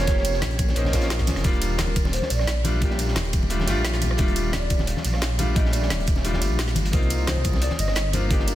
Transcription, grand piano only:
Already playing: A#3 C4 C#4 F4
0.06 A#3 C#4 G4
0.76 A#3 C4 C#4 D#4
0.92 A#3 C4 C#4 F4
1.43 G3 A#3 D4 F4
2.64 G3 A3 D4 F4
2.80 G3 A#3 D4 G4
3.50 G3 A3 D4 F4
3.66 G3 A3 D4 F4
4.17 G3 A3 D4 F4
5.38 G3 A3 D4 F4
5.54 G3 A3 D4 G4
6.24 G3 A3 D4 F4
6.92 A#3 C4 D#4 F4
8.13 A#3 D4 D#4 F4
8.29 A#3 D4 D#4 G4

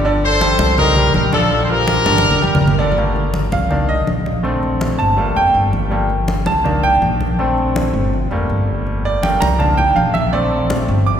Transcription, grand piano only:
0.05 D3 D4 D5
0.41 G3 G4 A4
0.78 D#3 D#4 D#5
0.97 G3 G4 A#4
1.15 G3 G4 A#4
1.33 D3 D4 D5
1.69 F3 F4 A#4
2.06 D3 D4 D5
2.42 G3 G4 A#4
2.78 D3 D4 D5
2.97 G3 A3 A#3
3.53 F5
3.70 D#3 A#3 D4
3.89 D#5
4.43 D3 A3 C4
4.99 A5
5.17 G3 A3 A#3
5.36 G5
5.91 G3 A3 A#3
6.47 A5
6.64 D#3 A#3 D4
6.83 G5
7.39 D3 A3 C4
8.31 G3 A3 A#3
9.05 D5
9.23 G3 A3 A#3 G5
9.40 A#5
9.59 D#3 A#3 D4 A5
9.77 G5
9.96 F5
10.14 E5
10.32 D3 A3 C4 D5
11.06 D6

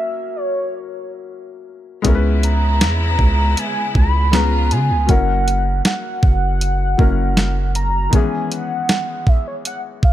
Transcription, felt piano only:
Already playing: F#3 A#3 C#4 E4 A#4
2.02 G#3 B3 C#4
2.07 E4 A#4
2.15 B4
4.31 G#3 B3 C#4 F4 B4
5.06 F#3 A#3 C#4
5.10 E4 A#4
6.97 F#3 A#3 C#4 E4 A#4
8.10 D#3 G#3 B3
8.14 E3 C#4 G#4

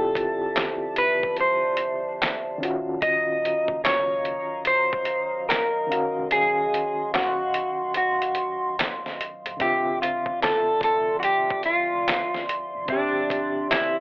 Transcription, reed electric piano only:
Already playing: D3 C4 E4 F4 G4
2.58 D#3 C#4
2.62 F4 F#4
5.87 D#3 C#4
5.91 F#4 F5
9.57 D3 C4
9.61 F4 E5
12.86 D3 C4
12.90 G4 E5

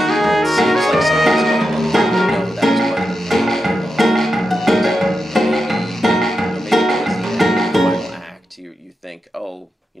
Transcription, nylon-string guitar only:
Already playing: D#4 F#4 A#4
0.57 D#4 F#4 A#4
1.26 D#4 F#4 A#4
1.93 D#4 F#4 A#4
2.62 C#4 F4 A#4
3.31 C#4 F4 A#4
3.99 D#4 F#4 A#4
4.51 F#5
4.67 D#4 F#4 A#4 D#5
4.85 C#5
5.35 D#4 F#4 C5
6.03 D#4 F#4 A#4
6.71 D#4 F#4 A#4
7.40 D#4 F#4 A#4
7.74 C#4 F4 A#4

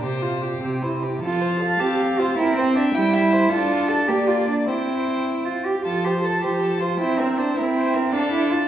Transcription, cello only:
0.01 C3
0.62 C3
1.22 F4
1.60 A4
1.79 G4
2.19 F4
2.37 E4
2.57 C4
2.75 D4
2.94 E4
3.51 F4
3.88 A4
4.08 G4
4.27 F4
4.47 D4
4.66 E4
5.45 F4
5.65 G4
5.86 F4
6.05 G4
6.24 A4
6.43 G4
6.81 F4
7.00 E4
7.19 C4
7.38 D4
7.56 E4
7.94 C4
8.13 D4
8.32 E4
8.52 F4

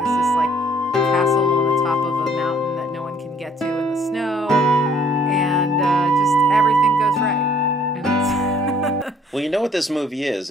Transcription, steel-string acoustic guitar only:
Already playing: G2 D4 A4
0.05 B3
0.93 C3 E4 G4 C5
2.26 C5
3.61 E4
4.49 D3 B3 F#4 B4
5.83 B4
7.16 B3
8.04 G2 B3 D4 B4

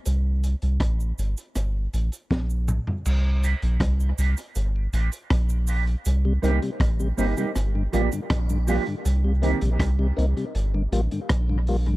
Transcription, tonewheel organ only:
3.25 C3 G3
3.43 A#3 C4 D#4
3.63 G3
4.01 G3
4.18 A#3 C4 D#4
4.39 C3 G3
4.76 G2 D3
4.94 G3 A#3 F4
5.13 G2 D3
5.50 G2 D3
5.68 G3 A#3 F4
5.87 G2 D3
6.25 C3 G3
6.43 A#3 C4 D#4
6.62 C3 G3
7.00 C3 G3
7.18 A#3 C4 D#4
7.37 C3 G3
7.75 G2 D3
7.93 G3 A#3 F4
8.13 G2 D3
8.50 G2 D3
8.68 G3 A#3 F4
8.87 G2 D3
9.24 C3 G3
9.42 A#3 C4 D#4
9.62 C3 G3
9.99 C3 G3
10.17 A#3 C4 D#4
10.37 C3 G3
10.74 G2 D3
10.92 G3 A#3 F4
11.12 G2 D3
11.49 G2 D3
11.69 G3 A#3 F4
11.87 G2 D3

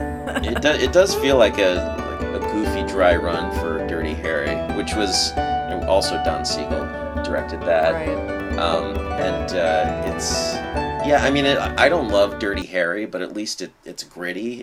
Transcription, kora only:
Already playing: D3 B3 E4 G4
0.64 D4
0.87 F#4
1.09 A3
1.31 D4
1.54 D4
1.76 D4
1.99 F#4
2.21 A3 D4
2.66 G2
3.34 G3
3.57 B4
3.79 D3
4.02 E4
4.24 E4
4.47 E3
4.69 G4
4.92 B3 E4
5.37 D3
6.03 D4
6.26 F#4
6.49 A3
6.71 D4
6.94 D4
7.17 D4
7.39 F#4
7.61 A3 D4
8.06 G2
8.16 G5
8.28 F#5
8.40 E5
8.50 D5
8.61 E5
8.72 G3 D5
8.84 F#5
8.94 E5
9.06 D5
9.18 D3 C#5
9.29 B4
9.40 C#5
9.51 B4
9.62 A4
9.74 G4
9.85 E3 A4
9.97 B4
10.08 A4
10.19 G4
10.30 B3 F#4
10.42 E4
10.53 F#4
10.64 E4
10.75 D3
11.42 D4
11.64 F#4
11.86 A3
12.09 D4
12.31 D4
12.53 D4

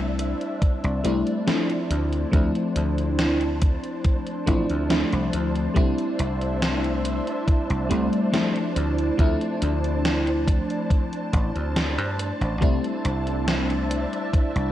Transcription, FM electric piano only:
Already playing: G3 A3 C4 D4 E4
1.04 G3 A3 C4 D4 E4
1.47 F3 A3 C4 D4 E4
2.31 F3 A3 C4 D4 E4
4.46 F3 A3 C4 D4 E4
4.89 F3 A3 C4 D4 E4
5.74 G3 A3 C4 D4 E4
7.89 G3 A3 C4 D4 E4
8.32 F3 A3 C4 D4 E4
9.17 F3 A3 C4 D4 E4
12.61 G3 A3 C4 D4 E4

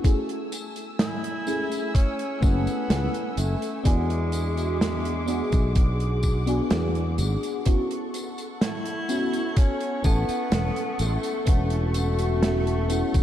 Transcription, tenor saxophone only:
1.00 E4
1.95 C#4
2.42 B3
3.37 A3
3.85 G#3
8.62 E4
9.57 C#4
10.05 B3
11.00 A3
11.07 G#3
11.14 A3
11.48 A3

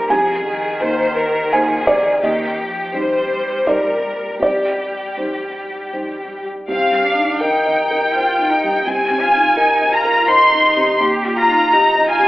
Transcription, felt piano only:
Already playing: A#3 D#4 C5 A#5 C6
0.10 C2 G#5
0.80 A#3 D#4 C5
1.52 A#3 D#4 C5 G#5
1.87 D5
2.23 D#2 D#5
2.93 G3 D#4 C5
3.65 G3 D#4 C5 D5
4.40 C2 D5
5.17 G3 D#4 C5
5.92 G3 D#4 C5
6.68 C2
6.92 G2
7.17 D#4
7.41 A#4
7.66 D#5
7.91 A#4
8.15 C5
8.39 D#4
8.64 G2
8.87 C2
9.11 C3
9.34 D#4
9.57 A#4
9.82 D#5
10.05 A#4
10.27 C5
10.52 D#4
10.77 C3
11.00 D#2
11.26 A#2
11.48 D#4
11.72 G4
11.95 D#5
12.19 G4

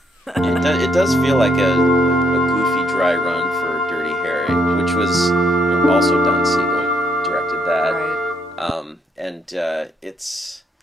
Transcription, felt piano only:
0.36 F2
1.08 C3
1.76 C4 F4 A4
4.48 F2
5.14 F3
5.84 D4 F4 A4

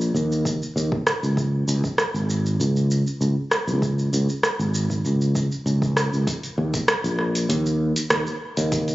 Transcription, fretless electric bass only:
Already playing: A#1
0.14 D#2
0.76 D#2
1.23 C#2
1.68 C#2
2.14 G#1
2.60 C#2
3.21 C#2
3.67 C#2
4.13 C#2
4.59 G#1
5.05 C#2
5.66 C#2
6.12 C#2
6.58 D#2
7.04 A#1
7.49 D#2
8.11 D#2
8.57 D#2

